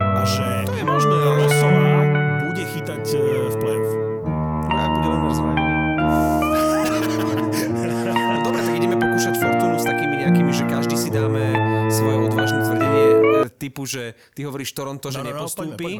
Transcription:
Already playing: cello G2, steel-string acoustic guitar C3 G3 G4
0.00 steel-string acoustic guitar A#2, pedal steel guitar E5
0.41 steel-string acoustic guitar C3
0.83 steel-string acoustic guitar D3 A4, cello D3
0.88 pedal steel guitar D5
1.32 pedal steel guitar C5
1.51 pedal steel guitar F#5
1.68 steel-string acoustic guitar F#3
2.15 pedal steel guitar F#5
2.55 cello A2
2.98 steel-string acoustic guitar A4
4.26 cello D#2, steel-string acoustic guitar D#3, french horn D#4
4.71 pedal steel guitar A#5
5.57 pedal steel guitar G5
5.98 cello D#2, steel-string acoustic guitar F4 G4, pedal steel guitar F5
6.42 pedal steel guitar D#5
6.84 cello A2
6.97 pedal steel guitar D5
7.27 steel-string acoustic guitar C3
7.70 steel-string acoustic guitar A#2, cello A#2, french horn F4
8.16 pedal steel guitar A#5
9.02 pedal steel guitar G5
9.41 cello A#2, steel-string acoustic guitar D4 F4 A#4, pedal steel guitar F5
9.86 pedal steel guitar G5
10.25 cello A#2, steel-string acoustic guitar F3
11.10 steel-string acoustic guitar A2, cello A2, french horn E4
11.55 pedal steel guitar A5
12.39 pedal steel guitar F#5
12.81 cello A2, steel-string acoustic guitar C#4 E4, pedal steel guitar E5
12.85 steel-string acoustic guitar A4
13.24 pedal steel guitar D#5

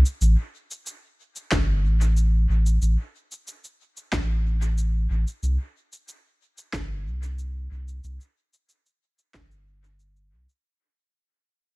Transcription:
0.06 cabasa
0.21 sub bass A1, cabasa
0.71 cabasa
0.86 cabasa
1.36 cabasa
1.52 sub bass G1, kick, snare, cabasa
1.84 sub bass A1
2.01 cabasa
2.17 cabasa
2.49 sub bass A1
2.66 cabasa
2.82 sub bass A1, cabasa
3.32 cabasa
3.47 cabasa
3.64 cabasa
3.97 cabasa
4.12 sub bass A1, kick, snare, cabasa
4.62 cabasa
4.78 cabasa
5.10 sub bass A1
5.27 cabasa
5.43 sub bass C2, cabasa
5.92 cabasa
6.08 cabasa
6.58 cabasa
6.73 sub bass G1, kick, snare, cabasa
7.06 sub bass C2
7.23 cabasa
7.39 cabasa
7.71 sub bass C2
7.88 cabasa
8.04 sub bass C2, cabasa
8.21 cabasa
8.53 cabasa
8.69 cabasa
8.86 cabasa
9.19 cabasa
9.34 sub bass G1, kick, snare, cabasa
9.51 cabasa
9.84 cabasa
9.99 cabasa
10.16 cabasa
10.32 sub bass C2
10.49 cabasa

